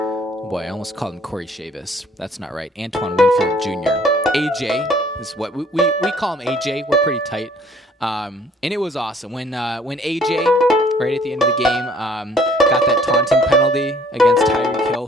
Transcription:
Already playing: A2 A4
2.95 A4
3.18 B4
3.38 A2 A4
3.86 E5
4.05 D5
4.26 F#5
4.53 E5
4.70 E5
4.90 D5
5.79 D5
6.03 F#5
6.47 E5
6.92 D5
10.21 A4
10.38 D5
10.46 B4
10.60 B4
10.70 A4
11.41 D5
11.65 F#5
12.37 E5
12.60 D5
12.66 D5
12.74 D5
12.82 D5
12.89 D5
12.97 D5
13.08 D5
13.14 D5
13.31 E5
13.43 E5
13.52 D5
14.20 B4
14.37 A2
14.41 A4
14.50 A4
14.54 A4
14.65 A4
14.74 A4
14.79 A4
14.86 A4

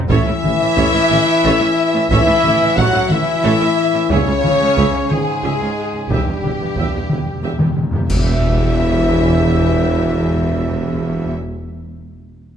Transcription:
0.08 A1 A2 E3 E4 A4 C#5 E5, taiko
0.26 A2 C#4 E4
0.43 A1 A2 E4 A4, taiko mid
0.60 A2 C#4 E4
0.76 A1 A2 A4 C#5, taiko
0.93 A2 C#4 E4
1.10 A1 A2 E4 A4, taiko mid
1.44 A1 A2 A4 C#5
1.60 A2 C#4 E4
1.94 A2 C#4 E4
2.09 A1 A2 E3 E4 A4 C#5 E5, taiko
2.27 A2 C#4 E4
2.44 A1 A2 E4 A4, taiko mid
2.60 A2 C#4 E4
2.76 A1 A2 F#3 F#4 A4 C#5 F#5, taiko
2.94 A2 C#4 E4
3.09 A1 A2 E3 E4 A4 E5, taiko mid
3.43 A1 A2 A4 C#5
3.61 A2 C#4 E4
3.94 A2 C#4 E4
4.10 C#2 C#3 C#4 G#4 C#5 E5, taiko
4.27 C#2 C#4 G#4
4.44 C#2 E4 C#5, taiko mid
4.61 C#2 C#4 G#4
4.77 C#2 G#4 E5, taiko
4.93 C#2 C#4 G#4
5.10 C#2 G#2 G#3 E4 G#4 C#5, taiko mid
5.43 C#2 G#4 E5
5.61 C#2 C#4 G#4
5.94 C#2 C#4 G#4
6.10 E1 E2 G2 G3 G4 E5, taiko
6.25 E2 B3 G4
6.32 E2
6.40 E2, taiko mid
6.44 E1 E2 E4 B4
6.54 E2
6.61 E2 B3 G4
6.69 E2
6.76 E1 E2 G4 E5, taiko
6.84 E2
6.92 E2 B3 G4
6.99 E2
7.08 E1 E2 E4 B4, taiko mid
7.15 E2
7.23 E2
7.31 E2
7.38 E2
7.43 E1 E2 G4 E5
7.53 E2
7.59 E2 B3 G4, taiko mid
7.68 E2
7.76 E2, taiko mid
7.83 E2
7.91 E2 B3 G4, taiko low
7.97 E2
8.07 E1 E2 E3 E4 G4 E5, concert bass drum, crash
8.11 E2
8.17 E2
8.25 E2
8.32 E2
8.39 E2
8.46 E2
8.54 E2
8.69 E2
8.78 E2
8.85 E2
8.92 E2
9.00 E2
9.07 E2
9.14 E2
9.22 E2
9.29 E2
9.37 E2
9.44 E2
9.52 E2
9.68 E2
9.75 E2
9.82 E2
9.90 E2
9.97 E2
10.05 E2
10.13 E2
10.20 E2
10.27 E2
10.35 E2
10.42 E2
10.49 E2
10.57 E2
10.64 E2
10.71 E2
10.79 E2
10.87 E2
10.94 E2
11.02 E2
11.10 E2
11.18 E2
11.25 E2

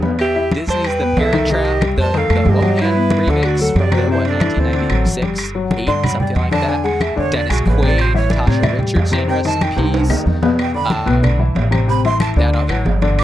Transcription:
Already playing: E2
0.02 B3 B4, high conga, low timbale
0.19 G4 E5, high conga, high timbale, claves
0.36 E4 E5, high conga
0.51 high conga, high timbale
0.67 E2 G3 G4 C5 A5, high conga, high timbale
0.84 B4 G5, high conga, high timbale, claves
1.00 B3 B4, high conga
1.16 C2 A4 E5, high conga, high timbale, low timbale
1.33 D#3 D#4, high conga, high timbale, claves
1.49 D#3 D#4 G4 D#5, high conga
1.65 high conga, high timbale
1.81 G3 G4, high conga, high timbale, claves
1.97 F2 C5 A5, high conga
2.13 D#3 D#4 A4, high conga, high timbale
2.18 F5
2.30 F2 A3 A4, high conga, high timbale, claves
2.45 G2 G4, high conga, low timbale
2.50 D#5
2.61 F#3 F#4, high conga, high timbale
2.78 E4, high conga, high timbale, claves
2.83 B4
2.95 B3 B4, high conga
3.10 high conga, high timbale
3.27 D2 D3 D4 A4 F#5, high conga, high timbale
3.43 F#4, high conga, high timbale, claves
3.47 D5
3.59 F#3 F#4 A4 F#5, high conga
3.75 F#2 G4, high conga, high timbale, low timbale
3.80 D5
3.91 C3 C4 F#4, high conga, high timbale, claves
3.96 D5
4.07 C3 C4 C5, high conga
4.11 E4
4.24 D4, high conga, high timbale
4.29 A4
4.40 E3 E4, high conga, high timbale, claves
4.56 D2 C4 A4, high conga
4.73 D3 D4, high conga, high timbale
4.90 A1 F#3 F#4, high conga, high timbale, claves
5.05 G1, high conga
5.22 G3 G4, high conga, high timbale
5.38 high conga, high timbale, claves
5.55 F#3 F#4 F#5, high conga
5.71 high conga, high timbale
5.87 G2 D3 D4 D5 C6, high conga, high timbale
6.04 F#3 F#4 F#5 B5, high conga, low conga, high timbale, claves
6.20 G3 G4 D5 G5, high conga, low conga
6.36 E2 F#5, high conga, high timbale
6.51 D3 D4 D5 A5, high conga, high timbale, claves
6.68 D3 D4 D5 G#5, high conga
6.84 G#3 G#4 F#5 G#5, high conga, high timbale
7.00 E5, high conga, high timbale, claves
7.16 E2 D3 D4 C#5 D5, high conga
7.33 D5, high conga, high timbale
7.49 B1 G#3 F#4 G#4 G#5, high conga, high timbale, claves
7.66 A1 B4, high conga, low timbale
7.82 C3 C4 C5 D5, high conga, high timbale
7.98 C5, high conga, high timbale, claves
8.14 E3 E4 C#5 E5, high conga
8.30 D5, high conga, high timbale
8.47 A2 C3 C4 C5 D5, high conga, high timbale
8.63 E3 E4 E5, high conga, low conga, high timbale, claves
8.78 G3 G4 G5, high conga, low conga
8.95 F2, high conga, high timbale, low timbale
9.12 C3 C4 C5, high conga, high timbale, claves
9.28 C3 C4 C5 G5, high conga
9.45 D#3 D#4 D#5 A5, high conga, high timbale
9.61 G5, high conga, high timbale, claves
9.76 C2 C3 C4 C5, high conga, high timbale
9.94 high conga, high timbale
10.09 D2 D#3 D#4 D#5, high conga, low timbale, claves
10.26 E2, high conga
10.42 B2 B3 B4, high conga, low timbale
10.59 G5, high conga, high timbale, claves
10.74 D3 D4 D5 B5, high conga
10.90 A5, high conga, high timbale
11.06 B1 B2 B3 B4, high conga, high timbale
11.22 D3 D4 D5, high conga, low conga, high timbale, claves
11.39 E3 E4 E5, high conga
11.55 A1, high conga, high timbale, low timbale
11.71 C3 C4 C5, high conga, high timbale, claves
11.88 C3 C4 C5 B5, high conga
12.05 E3 E4 E5 C6, high conga, high timbale
12.20 A5, high conga, high timbale, claves
12.36 D2 D3 D4 D5, high conga
12.53 high conga, high timbale
12.69 A1 F#3 F#4 F#5, high conga, high timbale, claves
12.85 G1, high conga, low timbale
13.02 D3 D4 D5, high conga, high timbale
13.19 D6, high timbale, claves

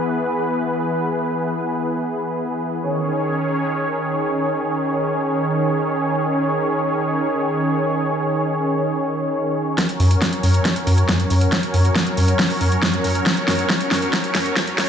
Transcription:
Already playing: E3 B3 G#4 B4
2.82 D#3 C#4 G#4 C#5
9.78 F#3 C#4 A#4 C#5, kick, snare, closed hi-hat
9.89 closed hi-hat
10.00 F#2, open hi-hat
10.11 closed hi-hat
10.22 kick, snare, closed hi-hat
10.33 closed hi-hat
10.43 F#2, open hi-hat
10.54 closed hi-hat
10.65 kick, snare, closed hi-hat
10.76 closed hi-hat
10.87 F#2, open hi-hat
10.98 closed hi-hat
11.09 F#2, kick, snare, closed hi-hat
11.20 closed hi-hat
11.30 F#2, open hi-hat
11.41 closed hi-hat
11.52 kick, snare, closed hi-hat
11.63 closed hi-hat
11.74 F#2, open hi-hat
11.85 closed hi-hat
11.96 kick, snare, closed hi-hat
12.06 closed hi-hat
12.17 F#2, open hi-hat
12.28 closed hi-hat
12.39 kick, snare, closed hi-hat
12.50 open hi-hat
12.61 F#2, open hi-hat
12.72 closed hi-hat
12.83 F#2, kick, snare, closed hi-hat
12.93 closed hi-hat
13.04 F#2, open hi-hat
13.15 closed hi-hat
13.26 kick, snare, closed hi-hat
13.37 closed hi-hat
13.48 F#2, snare, open hi-hat
13.59 closed hi-hat
13.70 kick, snare, closed hi-hat
13.80 closed hi-hat
13.91 F#2, snare, open hi-hat
14.02 closed hi-hat
14.13 kick, snare, closed hi-hat
14.24 closed hi-hat
14.35 F#2, snare, open hi-hat
14.46 closed hi-hat
14.56 F#2, kick, snare, closed hi-hat
14.67 closed hi-hat
14.78 F#2, snare, open hi-hat

